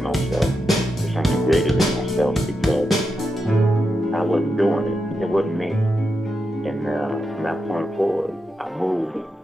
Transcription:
Already playing: B2 F#3 A3 B3 E4 A4
0.14 B1 F#3, kick, closed hi-hat
0.31 snare
0.42 C#2 E4, kick, closed hi-hat
0.69 B1 F#3, snare, closed hi-hat
0.97 A1 E4, closed hi-hat
1.22 B2 F#3 B3 E4, kick, closed hi-hat
1.27 A4
1.52 A3, kick, closed hi-hat
1.69 kick
1.80 F#3, snare, closed hi-hat
2.08 A3, closed hi-hat
2.35 F#3, kick, closed hi-hat
2.62 E4, kick, closed hi-hat
2.91 F#3, snare, closed hi-hat
3.17 F#3 B3 D4 E4 A4, closed hi-hat
3.36 E4
3.44 A2 F#3 A3 E4
3.49 G#4
3.75 C#4
4.03 G#3
4.30 C#4
4.58 G#3
4.85 E4
5.14 G#3
5.42 E4
5.70 A2
5.97 C#4
6.25 G#3
6.52 C#4
6.81 G#3
7.09 E4
7.37 G#3
7.65 E4

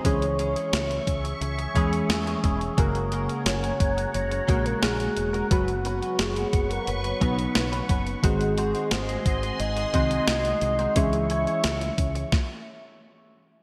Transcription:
0.04 C#2 E3 G#3 C#4 E4 G#4 C#5 E5 C#6, kick, closed hi-hat
0.22 closed hi-hat
0.39 G#3 C#4 E4 G#4, closed hi-hat
0.56 G#3 C#4 E4 G#4, closed hi-hat
0.73 C#2, snare, closed hi-hat
0.90 muted clean electric guitar stroke, closed hi-hat
1.07 C#2, kick, closed hi-hat
1.24 muted clean electric guitar stroke, closed hi-hat
1.41 C#2, muted clean electric guitar stroke, closed hi-hat
1.58 muted clean electric guitar stroke, closed hi-hat
1.75 E2 E3 G#3 C#4 E4 G#4, kick, closed hi-hat
1.92 muted clean electric guitar stroke, closed hi-hat
2.09 E2, muted clean electric guitar stroke, snare, closed hi-hat
2.27 G#3 C#4 E4 G#4, closed hi-hat
2.43 E1 G#3 C#4 E4 G#4, kick, closed hi-hat
2.61 muted clean electric guitar stroke, closed hi-hat
2.77 F#1 C#3 G#3 A#3 C#4 F#4 A#4 C#5 F#5 A#5, kick, closed hi-hat
2.95 closed hi-hat
3.12 G#3 C#4 F#4 A#4, closed hi-hat
3.29 G#3 C#4 F#4 A#4, closed hi-hat
3.46 F#1 C#5, muted clean electric guitar stroke, snare, closed hi-hat
3.63 muted clean electric guitar stroke, closed hi-hat
3.80 F#1, kick, closed hi-hat
3.97 muted clean electric guitar stroke, closed hi-hat
4.14 F#1 C#5, muted clean electric guitar stroke, closed hi-hat
4.31 muted clean electric guitar stroke, closed hi-hat
4.48 A#1 C#3 G#3 A#3 C#4 F#4 A#4, kick, closed hi-hat
4.65 A#4, muted clean electric guitar stroke, closed hi-hat
4.82 A#1 G#3 C#4 F#4 G#4 A#4, snare, closed hi-hat
4.99 muted clean electric guitar stroke, closed hi-hat
5.17 E1, muted clean electric guitar stroke, closed hi-hat
5.33 G#3 C#4 F#4 A#4, closed hi-hat
5.51 F#1 C#3 F#3 B3 C#4 F#4 B4 C#6, kick, closed hi-hat
5.68 closed hi-hat
5.85 B3 C#4 F#4 B4, closed hi-hat
6.02 B3 C#4 F#4 B4, closed hi-hat
6.19 F#1 G#4, muted clean electric guitar stroke, snare, closed hi-hat
6.36 muted clean electric guitar stroke, closed hi-hat
6.53 F#1, kick, closed hi-hat
6.70 A#4, muted clean electric guitar stroke, closed hi-hat
6.87 F#1 B4, muted clean electric guitar stroke, closed hi-hat
7.04 muted clean electric guitar stroke, closed hi-hat
7.21 B1 C#3 F#3 B3 C#4 D#4 F#4 B4, kick, closed hi-hat
7.39 muted clean electric guitar stroke, closed hi-hat
7.55 B1, muted clean electric guitar stroke, snare, closed hi-hat
7.72 B3 C#4 F#4 B4, closed hi-hat
7.89 F#1 B3 C#4 F#4 B4, kick, closed hi-hat
8.06 muted clean electric guitar stroke, closed hi-hat
8.23 G#1 D#3 G#3 C4 D#4 F#4 G#4 C5 D#5 C6, kick, closed hi-hat
8.41 closed hi-hat
8.57 G#3 D#4 F#4 C5, closed hi-hat
8.74 G#3 D#4 F#4 C5, closed hi-hat
8.91 G#1 C5, muted clean electric guitar stroke, snare, closed hi-hat
9.09 muted clean electric guitar stroke, closed hi-hat
9.26 G#1, kick, closed hi-hat
9.42 muted clean electric guitar stroke, closed hi-hat
9.59 G#1 D#5, muted clean electric guitar stroke, closed hi-hat
9.77 muted clean electric guitar stroke, closed hi-hat
9.93 C2 D#3 G#3 C4 D#4 F#4 C5, kick, closed hi-hat
10.11 muted clean electric guitar stroke, closed hi-hat
10.28 C2 G#3 D#4 F#4 C5, snare, closed hi-hat
10.45 muted clean electric guitar stroke, closed hi-hat
10.61 C2, muted clean electric guitar stroke, closed hi-hat
10.79 G#3 D#4 F#4 C5, closed hi-hat
10.96 C#2 E3 G#3 C#4 E4 G#4 C#5 E5 C#6, kick, closed hi-hat
11.13 closed hi-hat
11.30 C#4 E4 G#4 C#5, closed hi-hat
11.47 C#4 E4 G#4 C#5, closed hi-hat
11.64 C#2, muted clean electric guitar stroke, snare, closed hi-hat
11.81 muted clean electric guitar stroke, closed hi-hat
11.98 C#2, kick, closed hi-hat
12.15 muted clean electric guitar stroke, closed hi-hat
12.32 kick, snare

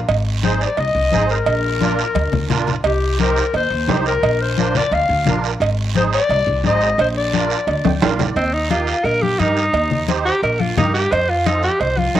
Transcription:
0.08 G#1, cowbell, high conga, long guiro
0.43 D#4 G#4 C5, high conga, short guiro
0.61 D5, short guiro
0.77 C2 D#5, cowbell, high conga, long guiro
0.95 C2
1.11 G#1 D#4 G#4 C5, high conga, short guiro
1.29 A#4, short guiro
1.46 A#1, cowbell, high conga, long guiro
1.80 D4 F4 A#4, high conga, short guiro
1.99 short guiro
2.15 D2, cowbell, high conga, long guiro
2.32 D2, low conga
2.49 A#1 D4 F4 A#4, low conga, short guiro
2.67 low conga, short guiro
2.84 C2 G4, cowbell, high conga, long guiro
3.19 D#4 G4 A#4 C5, high conga, short guiro
3.36 short guiro
3.54 D#2 C5, cowbell, high conga, long guiro
3.70 D#2
3.88 C2 D#4 G4 C5, high conga, low timbale, short guiro
4.06 A#4, short guiro
4.23 A#1, cowbell, high conga, long guiro
4.42 C5
4.57 D4 F4 A#4, high conga, short guiro
4.75 D5, low conga, short guiro
4.91 D2 F5, cowbell, high conga, long guiro
5.09 D2
5.26 A#1 D4 F4 A#4, high conga, low conga, short guiro
5.44 short guiro
5.60 G#1, cowbell, high conga, long guiro
5.95 D#4 G#4 C5, high conga, short guiro
6.13 D5, short guiro
6.29 C2, cowbell, high conga, long guiro
6.47 C2
6.64 G#1 D#4 G#4 C5 D#5, high conga, short guiro
6.81 short guiro
6.98 A#1 C5, cowbell, high conga, long guiro
7.17 D5
7.33 D4 F4 A#4, high conga, short guiro
7.50 short guiro
7.67 D2, cowbell, high conga, long guiro
7.85 D2 G5, high conga, high timbale
8.02 A#1 D4 F4 A#4 F5, high conga, low timbale, short guiro
8.19 D5, low conga, low timbale, short guiro
8.36 D#2 C4, cowbell, high conga, long guiro
8.54 D#4
8.70 D#4 F4 G4 A#4, cowbell, high conga, short guiro
8.87 short guiro
9.04 A#1 A#4, cowbell, high conga, long guiro
9.22 G4, high conga
9.39 G2 D#4 G4 A#4, cowbell, high conga, short guiro
9.57 short guiro
9.73 D#2, cowbell, high conga, long guiro
9.91 low conga
10.08 D#4 G4 C5, cowbell, high conga, short guiro
10.25 G4, short guiro
10.43 A#1 A#4, cowbell, high conga, long guiro
10.60 F4, high conga
10.77 G2 D#4 G4 A#4, cowbell, high conga, low conga, short guiro
10.94 G4, short guiro
11.12 F2 C5, cowbell, high conga, long guiro
11.30 F4
11.46 C4 D#4 F4 A4, cowbell, high conga, short guiro
11.63 G4, short guiro
11.80 C2 C5, cowbell, high conga, long guiro
11.98 F4, high conga
12.15 C2 C4 D#4 F4 A4, cowbell, high conga, low timbale, short guiro

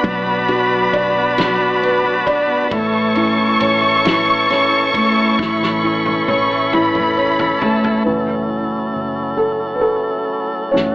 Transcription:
Already playing: B3 D4 F#4 B4 D5 B5
0.03 B1 F#3 A5, kick, ride
0.26 B3
0.48 D4 F#4, ride
0.71 F#3
0.93 B1 D4 D5, kick, ride
1.16 B3
1.38 F#3 F#4, snare, ride
1.60 B3
1.82 D4 B4, ride
2.04 F#3
2.26 D4 D5, kick, ride
2.48 B3
2.71 A1 E3 A3 E4 A4 C#5 C#6, kick, ride
2.92 A3
3.15 C#4 E4, ride
3.38 E3
3.60 A1 C#4 C#5, ride
3.82 A3
4.05 E3 E4, snare, ride
4.28 A3
4.50 C#4 C#5, snare, ride
4.72 E3
4.94 A3 C#4, kick, ride
5.17 A3
5.39 A1 E3 B5, kick, snare
5.61 A3, snare
5.83 C#4 E4
6.06 E3, high tom
6.28 A1 C#4 C#5 C#6, high tom
6.50 A3
6.72 E3 E4 B5, mid tom
6.95 A3, mid tom
7.17 C#4 C#5
7.39 E3, floor tom
7.62 A3 C#4 A5, floor tom
7.84 A3, floor tom
8.05 F#1 E3 F#3 A3 C#4 E4 A4 B4
8.96 F#1
9.37 A4
9.75 B4
9.81 A4
10.71 F#1 E3 A3 C#4 F#4 C#5
10.76 snare

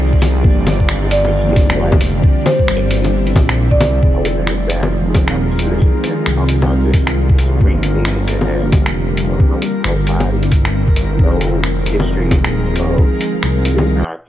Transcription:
Already playing: C2 D#3 F3 G#3 C4 D#4 F4 G#4 D5
0.13 kick
0.22 open hi-hat, low bongo
0.42 G1 D3 F3 G3 A#3 D4 F4 G4, kick
0.67 open hi-hat, low bongo
0.80 kick
0.89 finger snap
1.11 D5, open hi-hat
1.25 low bongo
1.43 F3 A#3
1.49 D4 G4
1.56 kick, open hi-hat
1.70 F1, finger snap, closed hi-hat
1.92 kick, low bongo
2.01 open hi-hat
2.20 E3 C4
2.24 C4 D4 E4 G4, kick
2.46 C5, open hi-hat, low bongo
2.59 kick
2.68 G1, finger snap
2.91 open hi-hat
3.04 closed hi-hat, low bongo
3.27 closed hi-hat
3.36 A#1, kick, open hi-hat, low bongo
3.49 finger snap, closed hi-hat
3.71 D5, kick
3.80 C2, open hi-hat, low bongo
4.01 F1 D#3 F3 G#3 C4 D#4 F4 G#4 A#4, kick
4.25 closed hi-hat
4.47 finger snap
4.70 closed hi-hat
4.83 low bongo
5.02 F3 C4
5.07 D#4 G#4
5.15 kick, closed hi-hat, low bongo
5.28 D#1, finger snap, closed hi-hat
5.59 closed hi-hat
5.78 F3 C4
5.82 D#4 G#4, kick
6.04 closed hi-hat
6.26 C2, finger snap
6.49 closed hi-hat
6.62 low bongo
6.94 kick, closed hi-hat
7.07 finger snap, closed hi-hat
7.30 kick
7.39 closed hi-hat
7.59 G1 D3 F3 G3 A#3 D4 G4, kick
7.83 closed hi-hat
8.05 finger snap
8.28 closed hi-hat
8.41 low bongo
8.60 F3 A#3
8.65 D4 G4
8.72 kick, closed hi-hat, low bongo
8.86 F1, finger snap, closed hi-hat
9.17 closed hi-hat
9.38 E3 C4 D4 E4 G4, kick
9.62 closed hi-hat
9.84 G1, finger snap
10.07 closed hi-hat
10.20 closed hi-hat, low bongo
10.43 closed hi-hat
10.52 kick, closed hi-hat
10.65 finger snap, closed hi-hat
10.88 kick
10.96 closed hi-hat
11.17 F1 D#3 F3 G#3 C4 D#4 F4 G#4, kick
11.41 closed hi-hat
11.64 finger snap
11.86 closed hi-hat
12.00 low bongo
12.18 F3 C4
12.24 D#4 G#4
12.31 kick, closed hi-hat, low bongo
12.44 D#1, finger snap, closed hi-hat
12.76 closed hi-hat
12.94 F3 C4
12.98 A#3 D#4, kick
13.02 G#4
13.21 closed hi-hat
13.43 C2, finger snap
13.65 closed hi-hat
13.78 low bongo

